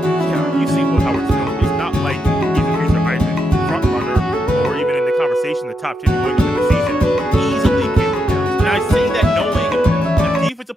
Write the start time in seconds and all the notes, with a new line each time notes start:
Already playing: D4 E4 G#4
0.02 A2 E3 B3 C#4 E4 F#4
0.20 B3 C#4 E4
0.35 E3 B3 C#4 D4 E4
0.51 C#4 E4
0.56 B3
0.64 A2 E3 B3 C#4
0.69 E4
0.84 B3 C#4 E4
0.97 F#2 C#3 F#3 A3 C#4 G#4, bodhran
1.01 F#4
1.06 bodhran
1.14 C#4 F#4, bodhran
1.18 F#3 A3
1.29 F#2 C#3 F#3 A3 C#4 G#4, bodhran
1.33 F#4
1.46 A3 C#4 F#4 A4, bodhran
1.50 F#3
1.57 F#4 G#4
1.61 F#3 A3 C#4 G#4, bodhran
1.65 F#4
1.79 F#3 A3 C#4 F#4
1.93 F#2 C#3 F#3 A3 C#4 F#4, bodhran
2.10 F#3 A3 C#4 F#4, bodhran
2.25 C#3 E3 G#3 C#4 E4 G#4, bodhran
2.34 bodhran
2.41 G#3 C#4 E4 F#4, bodhran
2.55 C#3 E3 G#3 C#4 E4 G#4, bodhran
2.71 G#3 C#4 E4 A4, bodhran
2.76 A4
2.86 E3 G#3 C#4 E4 G#4, bodhran
3.05 G#3 C#4 E4
3.20 C#3 E3 G#3 C#4 E4, bodhran
3.37 G#3 C#4 E4, bodhran
3.51 F#2 C#3 F#3 A3 C#4 F#4, bodhran
3.61 bodhran
3.67 F#3 A3 C#4 E4 F#4, bodhran
3.82 F#2 C#3 F#3 A3 C#4 F#4, bodhran
4.00 F#3 A3 C#4 F#4 G#4, bodhran
4.14 F#3 A3 C#4 F#4, bodhran
4.32 F#3 A3 C#4 F#4 A4
4.47 F#2 C#3 F#3 A3 C#4 F#4 B4, bodhran
4.64 F#3 A3 C#4 F#4 A4, bodhran
4.79 B4
6.06 B2 F#3 B3 D4 F#4, bodhran
6.23 B3 D4 F#4 G#4
6.38 B2 F#3 B3 D4 F#4 A4, bodhran
6.47 bodhran
6.55 B3 D4 F#4 B4
6.69 F#3 B3 D4 F#4 D5, bodhran
6.87 B3 D4 F#4 C#5, bodhran
7.00 B2 F#3 B3 D4 F#4 B4, bodhran
7.18 B3 D4 F#4 G#4, bodhran
7.31 F#2 C#3 F#3 A3 C#4 F#4 A4, bodhran
7.50 F#3 A3 C#4 F#4 C#5
7.63 F#2 C#3 F#3 A3 C#4 F#4 B4, bodhran
7.73 bodhran
7.82 F#3 A3 C#4 F#4 A4
7.96 F#3 A3 C#4 F#4 A4, bodhran
8.12 A3 C#4 F#4 G#4, bodhran
8.17 F#3
8.28 F#2 C#3 F#3 A3 C#4 F#4, bodhran
8.46 F#3 A3 C#4 F#4
8.58 G#3 B3 E4 G#4, bodhran
8.75 B3 E4 G#4 A4
8.89 G#3 B3 E4 G#4 B4, bodhran
9.00 bodhran
9.07 B3 E4 G#4 C#5
9.21 G#3 B3 E4 G#4 E5, bodhran
9.38 B3 E4 G#4 D5, bodhran
9.52 G#3 B3 E4 G#4 C#5, bodhran
9.56 C#5
9.69 B3 E4 G#4 B4, bodhran
9.73 B4
9.84 A2 E3 A3 C#4 A4 C#5, bodhran
10.01 A3 C#4 A4 E5
10.06 E5
10.17 A2 E3 A3 C#4 A4 D5, bodhran
10.26 bodhran
10.34 A3 C#4 A4 C#5, bodhran